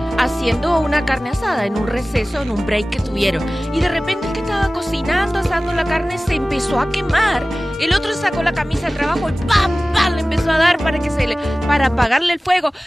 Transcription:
Already playing: E4 G4
0.11 A#1 F3 A#3 D4 F4 A#4, closed hi-hat, cabasa
0.33 closed hi-hat, cabasa
0.51 A#1 D4, kick, cross-stick, closed hi-hat, cabasa
0.76 C2 A#2, muted clean electric guitar stroke, cabasa
0.93 A#1 F3 A#3 D4 F4 A#4, closed hi-hat, cabasa
1.15 A#2, closed hi-hat, cabasa
1.33 A#3, kick, closed hi-hat, cabasa
1.57 A#2, muted clean electric guitar stroke, cabasa
1.74 A1 F3 A#3 D4 F4 A#4, closed hi-hat, cabasa
1.97 A#2, closed hi-hat, cabasa
2.15 A#1, kick, cross-stick, closed hi-hat, cabasa, long guiro
2.38 A#2, closed hi-hat, cabasa
2.56 F3 A#3 D4 F4 A#4, closed hi-hat, cabasa
2.80 A#3 D4 F4 A#4, cabasa
2.98 A1 C4 A4, kick, closed hi-hat, cabasa
3.21 A2, closed hi-hat, cabasa
3.39 A1 E3 A3 C4 E4 A4, closed hi-hat, cabasa
3.62 D4, closed hi-hat, cabasa
3.81 E1, kick, cross-stick, closed hi-hat, cabasa
4.04 A2, muted clean electric guitar stroke, cabasa
4.21 G1 E3 A3 C4 E4 A4, closed hi-hat, cabasa
4.44 A2, closed hi-hat, cabasa
4.63 kick, closed hi-hat, cabasa
4.86 A1 A2, muted clean electric guitar stroke, cabasa
5.04 A#1 E3 A3 C4 E4 F4 A4, closed hi-hat, cabasa
5.26 A2, closed hi-hat, cabasa
5.45 A1, kick, cross-stick, closed hi-hat, cabasa, long guiro
5.68 A2, closed hi-hat, cabasa
5.86 E3 A3 C4 E4 A4, closed hi-hat, cabasa
6.09 A2 A3 C4 E4 A4, cabasa
6.27 G1 G4 A#4, kick, closed hi-hat, cabasa
6.50 G2 D3, closed hi-hat, cabasa
6.68 G1 G3 A#3 D4 G4 A#4, closed hi-hat, cabasa
6.91 closed hi-hat, cabasa
7.09 G1 E4, kick, cross-stick, closed hi-hat, cabasa
7.33 A1 G2 D3, muted clean electric guitar stroke, cabasa
7.50 G1 G3 A#3 D4 G4 A#4, closed hi-hat, cabasa
7.73 G2 D3, closed hi-hat, cabasa
7.91 D4, kick, closed hi-hat, cabasa
8.15 G2 D3, muted clean electric guitar stroke, cabasa
8.32 F1 G3 A#3 D4 G4 A#4, closed hi-hat, cabasa
8.55 G2 D3, closed hi-hat, cabasa
8.73 G1, kick, snare, cabasa, long guiro
8.88 snare
8.97 G2 D3, cabasa
9.01 snare
9.15 G3 A#3 D4 G4 A#4, snare, cabasa
9.29 floor tom
9.37 A#3 D4 G4 A#4, cabasa
9.42 floor tom
9.55 D2 D3 F4, kick, crash, cabasa
9.79 D2 A2, closed hi-hat, cabasa
9.96 D2 D3 F3 A3 D4 F4 A4, closed hi-hat, cabasa
10.19 E4, closed hi-hat, cabasa
10.38 A1 A2, kick, cross-stick, closed hi-hat, cabasa
10.62 D2 A2, cabasa
10.78 C2 C3 F3 A3 D4 F4 A4, closed hi-hat, cabasa
11.01 D2 A2, closed hi-hat, cabasa
11.19 kick, closed hi-hat, cabasa
11.43 D2 A2 D3, cabasa
11.62 D2 D3 F3 A3 D4 F4 A4, closed hi-hat, cabasa
11.83 D2 A2 A#3, closed hi-hat, cabasa
12.02 C2 C3, kick, cross-stick, closed hi-hat, cabasa

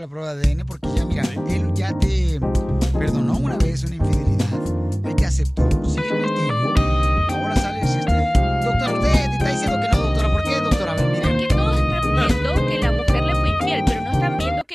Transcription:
0.44 C2, kick, closed hi-hat
0.71 closed hi-hat
0.83 G2 D#3 A#3 C4 D4 G4
0.97 kick, closed hi-hat
1.11 G2
1.23 snare, closed hi-hat
1.36 D#3 A#3 C4 D4 G4
1.49 F2, closed hi-hat
1.75 G2, closed hi-hat
1.88 D#3 A#3 C4 D4 A#4
2.02 C2, kick, closed hi-hat
2.28 closed hi-hat
2.41 C2 F3 G#3 C4 D#4 G4
2.55 kick, closed hi-hat
2.69 C2
2.81 snare, closed hi-hat
2.94 F3 G#3 C4 D#4 G#4
3.07 A#2, closed hi-hat
3.33 C2, closed hi-hat
3.47 F3 G#3 C4 D#4 G4
3.60 C2, kick, closed hi-hat
3.86 closed hi-hat
3.99 G2 D#3 A#3 C4 D4 G4
4.13 kick, closed hi-hat
4.26 G2
4.39 snare, closed hi-hat
4.51 D#3 A#3 C4 D4 F4
4.65 F2, closed hi-hat
4.91 G2, closed hi-hat
5.04 D#3 A#3 C4 D4 A#4
5.18 C2, kick, closed hi-hat
5.45 closed hi-hat
5.57 D2 D#3 G#3 B3 D4 F4
5.71 kick, closed hi-hat
5.84 D2
5.98 B4
6.10 D#3 G#3 B3 D4 G#4
6.24 C5
6.50 D5
6.62 D#3 G#3 B3 D4 G4
6.75 C2 D3 D#3 A#3 C4 G4 D#5, kick, crash
7.03 closed hi-hat
7.17 F2
7.28 D#3 A#3 C4 D4 G4 G5, closed hi-hat
7.42 G2
7.56 kick, snare, closed hi-hat
7.81 C3 D#3 A#3 C4 D4 A#4, closed hi-hat
8.08 D#2 F5, closed hi-hat
8.34 C2 F3 G#3 C4 D#4 G4, kick, closed hi-hat
8.62 closed hi-hat
8.74 A#2
8.86 F3 G#3 C4 D#4 G4 D5, closed hi-hat
9.01 C2
9.13 G#5, kick, snare, closed hi-hat
9.39 C3 F3 G#3 C4 D#4 G#4 G5, closed hi-hat
9.66 G#2 F5, closed hi-hat
9.91 C2 D3 D#3 A#3 C4 G4 D#5, kick, closed hi-hat
10.19 closed hi-hat
10.32 F2
10.45 D#3 A#3 C4 D4 A#4, closed hi-hat
10.57 G2
10.71 D5, kick, snare, closed hi-hat
10.97 C3 D#3 A#3 C4 D4 F4, closed hi-hat
11.23 D#2 C5, closed hi-hat
11.49 C2 D3 D#3 G#3 B3 F4 D#5, kick, closed hi-hat
11.77 closed hi-hat
11.89 B1
12.02 D#3 G#3 B3 D4 G#4, closed hi-hat
12.15 D2
12.29 B4, kick, snare, closed hi-hat
12.55 C3 D#3 G#3 B3 D4 G#4 C5, closed hi-hat
12.82 B1 D5, closed hi-hat
13.08 C2 D3 D#3 A#3 C4 G4 D#5, kick, closed hi-hat
13.35 closed hi-hat
13.47 F2
13.60 D#3 A#3 C4 D4 G4 G5, closed hi-hat
13.73 G2
13.87 kick, snare, closed hi-hat
14.12 C3 D#3 A#3 C4 D4 G4, closed hi-hat
14.39 D#2 F5, closed hi-hat

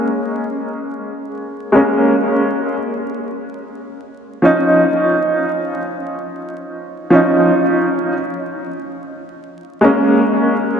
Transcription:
Already playing: G#3 A#3 C#4
1.72 G#3 A#3 C#4
4.42 F3 C#4 D#4
7.10 F3 C#4 D#4
9.81 G#3 A#3 C#4

